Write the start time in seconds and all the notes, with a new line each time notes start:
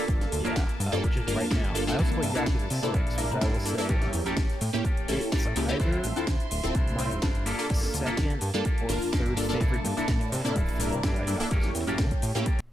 Already playing: A#3 F4 G4 A4 A5
0.08 G1 A#3 D4 F4 A4, kick, closed hi-hat, shaker
0.21 snare, closed hi-hat, shaker
0.32 D2, open hi-hat, shaker
0.44 G1 A#3 D4 F4 G4 A4 A#4, closed hi-hat, shaker
0.56 G1, kick, snare, closed hi-hat, shaker
0.69 closed hi-hat, shaker
0.80 G2, open hi-hat, shaker
0.92 G2 A#3 D4 F4 A4, shaker
1.03 A#3 F4 G4 A#4, kick, closed hi-hat, shaker
1.16 G1, closed hi-hat, shaker
1.27 G1 A#3 D4 F4 A#4, open hi-hat, shaker
1.40 F2, open hi-hat, shaker
1.50 F2 A#3 D4 F4 G4 A4, kick, snare, shaker
1.64 G1, closed hi-hat, shaker
1.75 A#3 D4 F4 A4, open hi-hat, shaker
1.87 A#3 D4 F4 A4, closed hi-hat, shaker
1.98 C2 A#3 D4 E4 A4 D5, kick, closed hi-hat, shaker
2.12 closed hi-hat, shaker
2.23 G2, open hi-hat, shaker
2.35 C2 A#3 D4 E4 A4, closed hi-hat, shaker
2.46 C2, kick, snare, closed hi-hat, shaker
2.59 closed hi-hat, shaker
2.70 C3, open hi-hat, shaker
2.82 C3 A#3 D4 E4 A4, closed hi-hat, shaker
2.94 A#1 A#3 D4 E4 A4, kick, closed hi-hat, shaker
3.07 closed hi-hat, shaker
3.17 A#3 D4 E4 A#4, open hi-hat, shaker
3.31 C3, shaker
3.41 G2 A#3 D4 E4 A4, kick, snare, closed hi-hat, shaker
3.54 closed hi-hat, shaker
3.65 A#3 D4 E4 A4, open hi-hat, shaker
3.78 A#3 D4 E4 A4, open hi-hat, shaker
3.89 A1 A#3 C#4 G4 A4 C#5, kick, closed hi-hat, shaker
4.01 snare, closed hi-hat, shaker
4.13 E2, open hi-hat, shaker
4.25 A1 A#3 C#4 E4 G4 A4, closed hi-hat, shaker
4.37 A1, kick, snare, closed hi-hat, shaker
4.50 closed hi-hat, shaker
4.61 A2, open hi-hat, shaker
4.73 A2 A#3 C#4 E4 G4, shaker
4.84 A#3 C#4 G4 A4, kick, closed hi-hat, shaker
4.97 A1, closed hi-hat, shaker
5.08 A1 A#3 C#4 E4 A4, open hi-hat, shaker
5.21 open hi-hat, shaker
5.32 A2 A#3 C#4 E4 G4 A4, kick, snare, closed hi-hat, shaker
5.45 A2, closed hi-hat, shaker
5.55 C#2 A#3 C#4 E4 G4, open hi-hat, shaker
5.68 A#3 C#4 E4 G4, closed hi-hat, shaker
5.79 D2 F3 C4 D4 E4 F4 C5 E5 C6, kick, closed hi-hat, shaker
5.92 closed hi-hat, shaker
6.04 A1, open hi-hat, shaker
6.16 C4 D4 E4 F4 A4 C5, closed hi-hat, shaker
6.27 D2, kick, snare, closed hi-hat, shaker
6.40 closed hi-hat, shaker
6.51 D1, open hi-hat, shaker
6.63 D1 C4 E4 F4 A4, closed hi-hat, shaker
6.75 C2 D4 E4 F4 C5, kick, closed hi-hat, shaker
6.88 closed hi-hat, shaker
6.99 C4 E4 F4 C5, open hi-hat, shaker
7.11 D1, closed hi-hat, shaker
7.22 G1 C4 D4 E4 F4 A4 C5, kick, snare, closed hi-hat, shaker
7.35 closed hi-hat, shaker
7.46 A#3 D4 F4 G4 A4 A5, open hi-hat, shaker
7.58 A#3 D4 F4 A4, open hi-hat, shaker
7.69 G1 A#3 D4 F4 A4, kick, closed hi-hat, shaker
7.83 snare, closed hi-hat, shaker
7.94 D2, open hi-hat, shaker
8.05 G1 A#3 D4 F4 G4 A4, closed hi-hat, shaker
8.17 G1, kick, snare, closed hi-hat, shaker
8.30 closed hi-hat, shaker
8.41 G2, open hi-hat, shaker
8.54 G2 A#3 D4 F4 A4, closed hi-hat, shaker
8.64 A#3 F4 G4 A4, kick, closed hi-hat, shaker
8.78 G1, closed hi-hat, shaker
8.89 G1 A#3 D4 F4 A#4, open hi-hat, shaker
9.02 F2, open hi-hat, shaker
9.12 F2 A#3 D4 F4 G4 A4 A#4, kick, snare, closed hi-hat, shaker
9.25 G1, closed hi-hat, shaker
9.36 A#3 D4 F4 A4, open hi-hat, shaker
9.49 A#3 D4 F4 A4, closed hi-hat, shaker
9.60 C2 A#3 D4 E4 A4 D5, kick, closed hi-hat, shaker
9.74 closed hi-hat, shaker
9.84 G2, open hi-hat, shaker
9.97 C2 A#3 D4 E4 A4, closed hi-hat, shaker
10.08 C2, kick, snare, closed hi-hat, shaker
10.21 closed hi-hat, shaker
10.32 C3, open hi-hat, shaker
10.44 C3 A#3 D4 E4 A4, closed hi-hat, shaker
10.55 A#1 A#3 D4 E4 A4, kick, closed hi-hat, shaker
10.69 closed hi-hat, shaker
10.79 A#3 D4 E4 A#4, open hi-hat, shaker
10.92 C3, closed hi-hat, shaker
11.03 G2 A#3 D4 E4 G4 A4, kick, snare, closed hi-hat, shaker
11.16 closed hi-hat, shaker
11.27 A#3 D4 E4 A4, open hi-hat, shaker
11.40 A#3 D4 E4 A4, open hi-hat, shaker
11.51 A1 A#3 C#4 E4 G4 A4 C#5, kick, closed hi-hat, shaker
11.63 snare, closed hi-hat, shaker
11.75 E2, open hi-hat, shaker
11.87 A1 A#3 C#4 E4 G4 A4, closed hi-hat, shaker
11.98 A1, kick, snare, closed hi-hat, shaker
12.11 kick, closed hi-hat, shaker
12.22 A2, open hi-hat, shaker
12.35 A2 A#3 C#4 E4 G4, closed hi-hat, shaker
12.46 A#3 C#4 G4 A4, kick, closed hi-hat, shaker